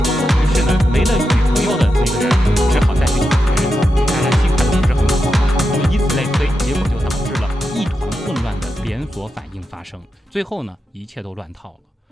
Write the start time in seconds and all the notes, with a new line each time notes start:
Already playing: D#3 G#3 B3 F#4 A#4
0.04 D#3, open hi-hat, shaker
0.18 C#4, shaker
0.29 D#3, kick, clap, shaker
0.45 shaker
0.54 G#1 B3 F#4 A#4, open hi-hat, shaker
0.69 G#1 F#3, shaker
0.80 G#1 B3 F#4 A#4, kick, shaker
0.94 D#2 G#3, shaker
1.05 D#1, open hi-hat, shaker
1.19 D#4, shaker
1.31 kick, clap, shaker
1.46 shaker
1.55 G#3, open hi-hat, shaker
1.69 D#4, shaker
1.81 B1, kick, shaker
1.95 G#4, shaker
2.06 B3 F#4 A#4, open hi-hat, shaker
2.20 B3, shaker
2.31 F#3, kick, clap, shaker
2.45 G#2 G#3, shaker
2.56 B1 B3 F#4 G#4 B4, open hi-hat, shaker
2.70 F#1 D#3, shaker
2.81 G#1 C#3 F#3 G#3 C#4 F#4 G#4, kick, high conga, darbuka tek, shaker
2.95 D#2 G#3, low conga, shaker
3.07 D#1, open hi-hat, muted conga, darbuka tek, shaker
3.21 D#4, low conga, shaker
3.32 kick, clap, darbuka tek, shaker
3.45 muted conga, darbuka ka, shaker
3.57 G#3, open hi-hat, darbuka tek, high conga, darbuka dum, shaker
3.71 D#4, shaker
3.82 B1, kick, muted conga, darbuka tek, shaker
3.97 G#4, shaker
4.08 D#3, open hi-hat, high conga, darbuka tek, shaker
4.21 C#4, darbuka ka, darbuka dum, shaker
4.32 D#3, kick, clap, muted conga, darbuka tek, shaker
4.48 shaker
4.57 G#1 B3 C#4 F#4 G#4, open hi-hat, high conga, darbuka tek, shaker
4.72 G#1 F#3, muted conga, shaker
4.83 G#1 C#4 F#4 G#4, kick, darbuka tek, shaker
4.98 D#2 G#3, low conga, shaker
5.09 D#1, open hi-hat, muted conga, darbuka tek, shaker
5.23 D#4, high conga, low conga, shaker
5.34 kick, clap, darbuka tek, shaker
5.48 muted conga, darbuka ka, shaker
5.59 G#3, open hi-hat, high conga, darbuka tek, low conga, darbuka dum, shaker
5.73 D#4, shaker
5.84 B1, kick, muted conga, darbuka tek, high conga, shaker
5.99 G#4, shaker
6.09 D#3, open hi-hat, darbuka ka, high conga, darbuka tek, shaker
6.24 C#4, shaker
6.34 D#3, kick, clap, muted conga, high conga, darbuka tek, shaker
6.49 shaker
6.60 G#1 B3 C#4 F#4 G#4, open hi-hat, darbuka tek, darbuka dum, shaker
6.74 G#1 F#3, muted conga, shaker
6.85 G#1 C#4 F#4 G#4, kick, high conga, darbuka tek, shaker
6.99 D#2 G#3, low conga, shaker
7.10 D#1, open hi-hat, muted conga, darbuka tek, shaker
7.24 D#4, low conga, shaker
7.35 kick, clap, darbuka tek, shaker
7.50 muted conga, darbuka ka, shaker
7.61 G#3, open hi-hat, darbuka tek, high conga, darbuka dum, shaker
7.75 D#4, shaker
7.86 B1, kick, darbuka tek, shaker
8.01 G#4, shaker
8.11 D#3, open hi-hat, high conga, darbuka tek, shaker
8.25 C#4, darbuka ka, darbuka dum, shaker
8.36 D#3, kick, clap, muted conga, darbuka tek, shaker
8.52 shaker
8.61 G#1 B3 C#4 F#4 G#4, open hi-hat, high conga, darbuka tek, shaker
8.76 G#1 F#3, muted conga, shaker
8.87 G#1 C#4 F#4 G#4, kick, darbuka tek, high conga, shaker
9.00 D#2 G#3, low conga, shaker
9.12 D#1, open hi-hat, muted conga, darbuka tek, shaker
9.26 D#4, high conga, low conga, shaker
9.37 kick, clap, darbuka tek, shaker
9.51 muted conga, darbuka ka, shaker
9.62 G#3, clap, open hi-hat, darbuka tek, high conga, low conga, darbuka dum, shaker
9.77 D#4, shaker
9.88 B1, kick, muted conga, darbuka tek, high conga, shaker
10.02 G#4, shaker
10.12 D#3, kick, open hi-hat, darbuka ka, darbuka tek, high conga, shaker
10.27 C#4, clap, shaker
10.38 D#3, kick, clap, muted conga, darbuka tek, high conga, shaker
10.52 D#2, shaker
10.63 F#1 B3 C#4 F#4 G#4, open hi-hat, darbuka tek, darbuka dum, shaker
10.77 G#1 F#3, muted conga, shaker